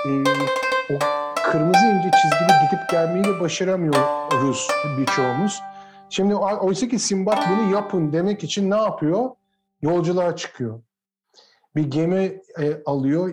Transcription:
0, 0, Header, 1, 2, 480
1, 0, Start_track
1, 0, Tempo, 748130
1, 658, Time_signature, 2, 2, 24, 8
1, 1614, Tempo, 724638
1, 3054, Tempo, 790514
1, 3534, Tempo, 891530
1, 4014, Tempo, 1071429
1, 4494, Tempo, 1145038
1, 4974, Tempo, 1092896
1, 5934, Tempo, 1156069
1, 6825, End_track
2, 0, Start_track
2, 0, Title_t, "Pipa"
2, 0, Program_c, 0, 105
2, 0, Note_on_c, 0, 52, 71
2, 0, Note_on_c, 0, 74, 72
2, 154, Note_off_c, 0, 74, 0
2, 163, Note_on_c, 0, 72, 84
2, 215, Note_off_c, 0, 72, 0
2, 221, Note_on_c, 0, 72, 58
2, 249, Note_off_c, 0, 72, 0
2, 256, Note_on_c, 0, 72, 64
2, 294, Note_off_c, 0, 72, 0
2, 302, Note_on_c, 0, 72, 55
2, 351, Note_off_c, 0, 72, 0
2, 358, Note_on_c, 0, 72, 64
2, 394, Note_off_c, 0, 72, 0
2, 402, Note_on_c, 0, 72, 58
2, 409, Note_off_c, 0, 52, 0
2, 452, Note_off_c, 0, 72, 0
2, 459, Note_on_c, 0, 72, 64
2, 507, Note_off_c, 0, 72, 0
2, 645, Note_on_c, 0, 50, 59
2, 647, Note_on_c, 0, 74, 78
2, 872, Note_off_c, 0, 74, 0
2, 876, Note_on_c, 0, 76, 82
2, 1105, Note_off_c, 0, 76, 0
2, 1114, Note_on_c, 0, 79, 96
2, 1344, Note_off_c, 0, 79, 0
2, 1365, Note_on_c, 0, 79, 88
2, 1480, Note_off_c, 0, 79, 0
2, 1486, Note_on_c, 0, 76, 91
2, 1594, Note_off_c, 0, 76, 0
2, 1596, Note_on_c, 0, 79, 102
2, 1834, Note_off_c, 0, 79, 0
2, 1862, Note_on_c, 0, 76, 84
2, 2082, Note_off_c, 0, 76, 0
2, 2092, Note_off_c, 0, 50, 0
2, 2093, Note_on_c, 0, 74, 93
2, 2420, Note_off_c, 0, 74, 0
2, 2548, Note_on_c, 0, 50, 70
2, 2563, Note_on_c, 0, 74, 97
2, 2786, Note_off_c, 0, 74, 0
2, 2801, Note_on_c, 0, 72, 84
2, 3035, Note_off_c, 0, 72, 0
2, 3056, Note_on_c, 0, 74, 94
2, 3275, Note_off_c, 0, 74, 0
2, 3287, Note_on_c, 0, 55, 70
2, 3287, Note_on_c, 0, 67, 80
2, 4007, Note_off_c, 0, 50, 0
2, 4224, Note_off_c, 0, 67, 0
2, 4433, Note_off_c, 0, 55, 0
2, 4438, Note_on_c, 0, 55, 55
2, 4459, Note_on_c, 0, 62, 56
2, 4480, Note_on_c, 0, 67, 54
2, 6197, Note_off_c, 0, 55, 0
2, 6216, Note_off_c, 0, 62, 0
2, 6236, Note_off_c, 0, 67, 0
2, 6825, End_track
0, 0, End_of_file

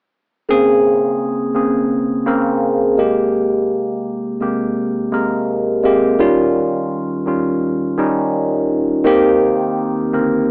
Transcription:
0, 0, Header, 1, 2, 480
1, 0, Start_track
1, 0, Tempo, 714286
1, 321, Time_signature, 4, 2, 24, 8
1, 7056, End_track
2, 0, Start_track
2, 0, Title_t, "Tine electric piano"
2, 0, Program_c, 0, 4
2, 327, Note_on_c, 0, 49, 82
2, 329, Note_on_c, 0, 58, 74
2, 336, Note_on_c, 0, 60, 79
2, 340, Note_on_c, 0, 68, 104
2, 431, Control_c, 0, 64, 127
2, 938, Note_off_c, 0, 49, 0
2, 939, Note_off_c, 0, 58, 0
2, 943, Note_off_c, 0, 60, 0
2, 945, Note_off_c, 0, 68, 0
2, 1035, Note_on_c, 0, 49, 59
2, 1039, Note_on_c, 0, 58, 56
2, 1042, Note_on_c, 0, 60, 57
2, 1048, Note_on_c, 0, 68, 64
2, 1449, Note_off_c, 0, 49, 0
2, 1451, Note_off_c, 0, 58, 0
2, 1452, Note_off_c, 0, 60, 0
2, 1455, Note_off_c, 0, 68, 0
2, 1517, Note_on_c, 0, 49, 74
2, 1519, Note_on_c, 0, 58, 66
2, 1524, Note_on_c, 0, 60, 68
2, 1530, Note_on_c, 0, 70, 80
2, 1998, Note_on_c, 0, 48, 65
2, 1999, Note_off_c, 0, 49, 0
2, 1999, Note_off_c, 0, 58, 0
2, 2002, Note_off_c, 0, 60, 0
2, 2003, Note_on_c, 0, 56, 70
2, 2006, Note_off_c, 0, 70, 0
2, 2007, Note_on_c, 0, 58, 60
2, 2011, Control_c, 0, 64, 0
2, 2011, Note_on_c, 0, 67, 79
2, 2109, Control_c, 0, 64, 127
2, 2804, Note_off_c, 0, 48, 0
2, 2807, Note_off_c, 0, 56, 0
2, 2808, Note_off_c, 0, 58, 0
2, 2810, Note_off_c, 0, 67, 0
2, 2959, Note_on_c, 0, 48, 60
2, 2963, Note_on_c, 0, 56, 48
2, 2966, Note_on_c, 0, 58, 58
2, 2972, Note_on_c, 0, 67, 64
2, 3371, Note_off_c, 0, 48, 0
2, 3373, Note_off_c, 0, 56, 0
2, 3374, Note_off_c, 0, 58, 0
2, 3377, Note_off_c, 0, 67, 0
2, 3438, Note_on_c, 0, 48, 62
2, 3442, Note_on_c, 0, 56, 61
2, 3444, Note_on_c, 0, 58, 56
2, 3452, Note_on_c, 0, 70, 76
2, 3851, Note_off_c, 0, 48, 0
2, 3853, Note_off_c, 0, 56, 0
2, 3854, Note_off_c, 0, 58, 0
2, 3858, Note_off_c, 0, 70, 0
2, 3919, Note_on_c, 0, 48, 70
2, 3923, Note_on_c, 0, 56, 61
2, 3928, Note_on_c, 0, 58, 67
2, 3932, Note_on_c, 0, 67, 79
2, 4125, Note_off_c, 0, 48, 0
2, 4127, Note_off_c, 0, 56, 0
2, 4130, Note_off_c, 0, 58, 0
2, 4132, Note_off_c, 0, 67, 0
2, 4159, Note_on_c, 0, 51, 93
2, 4162, Note_on_c, 0, 55, 90
2, 4167, Note_on_c, 0, 61, 79
2, 4169, Note_on_c, 0, 65, 95
2, 4170, Control_c, 0, 64, 0
2, 4300, Control_c, 0, 64, 127
2, 4774, Note_off_c, 0, 51, 0
2, 4776, Note_off_c, 0, 55, 0
2, 4778, Note_off_c, 0, 61, 0
2, 4779, Note_off_c, 0, 65, 0
2, 4880, Note_on_c, 0, 51, 54
2, 4883, Note_on_c, 0, 55, 53
2, 4887, Note_on_c, 0, 61, 56
2, 4890, Note_on_c, 0, 65, 67
2, 5291, Note_off_c, 0, 51, 0
2, 5293, Note_off_c, 0, 55, 0
2, 5295, Note_off_c, 0, 61, 0
2, 5297, Note_off_c, 0, 65, 0
2, 5360, Note_on_c, 0, 51, 74
2, 5362, Note_on_c, 0, 55, 68
2, 5368, Note_on_c, 0, 61, 71
2, 5370, Note_on_c, 0, 63, 80
2, 5975, Note_off_c, 0, 51, 0
2, 5976, Note_off_c, 0, 55, 0
2, 5979, Note_off_c, 0, 61, 0
2, 5979, Note_off_c, 0, 63, 0
2, 6080, Note_on_c, 0, 51, 97
2, 6085, Note_on_c, 0, 58, 88
2, 6088, Control_c, 0, 64, 0
2, 6089, Note_on_c, 0, 60, 83
2, 6092, Note_on_c, 0, 67, 103
2, 6217, Control_c, 0, 64, 127
2, 6694, Note_off_c, 0, 51, 0
2, 6697, Note_off_c, 0, 58, 0
2, 6699, Note_off_c, 0, 60, 0
2, 6701, Note_off_c, 0, 67, 0
2, 6803, Note_on_c, 0, 50, 47
2, 6807, Note_on_c, 0, 58, 59
2, 6811, Note_on_c, 0, 60, 59
2, 6816, Note_on_c, 0, 70, 68
2, 6847, Note_on_c, 0, 51, 55
2, 6854, Note_off_c, 0, 50, 0
2, 7056, Note_off_c, 0, 51, 0
2, 7056, Note_off_c, 0, 58, 0
2, 7056, Note_off_c, 0, 60, 0
2, 7056, Note_off_c, 0, 70, 0
2, 7056, End_track
0, 0, End_of_file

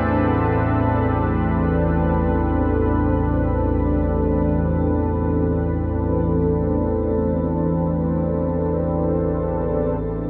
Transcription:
0, 0, Header, 1, 3, 480
1, 0, Start_track
1, 0, Key_signature, 0, "minor"
1, 0, Tempo, 500000
1, 9882, End_track
2, 0, Start_track
2, 0, Title_t, "Ambient pad"
2, 0, Program_c, 0, 92
2, 0, Note_on_c, 0, 60, 61
2, 0, Note_on_c, 0, 62, 75
2, 0, Note_on_c, 0, 69, 82
2, 0, Note_on_c, 0, 71, 64
2, 9882, Note_off_c, 0, 60, 0
2, 9882, Note_off_c, 0, 62, 0
2, 9882, Note_off_c, 0, 69, 0
2, 9882, Note_off_c, 0, 71, 0
2, 9882, End_track
3, 0, Start_track
3, 0, Title_t, "Synth drone"
3, 0, Program_c, 1, 95
3, 0, Note_on_c, 1, 33, 70
3, 0, Note_on_c, 1, 40, 73
3, 9618, Note_off_c, 1, 40, 0
3, 9624, Note_off_c, 1, 33, 0
3, 9630, Note_on_c, 1, 40, 70
3, 9635, Note_on_c, 1, 33, 62
3, 9882, Note_off_c, 1, 33, 0
3, 9882, Note_off_c, 1, 40, 0
3, 9882, End_track
0, 0, End_of_file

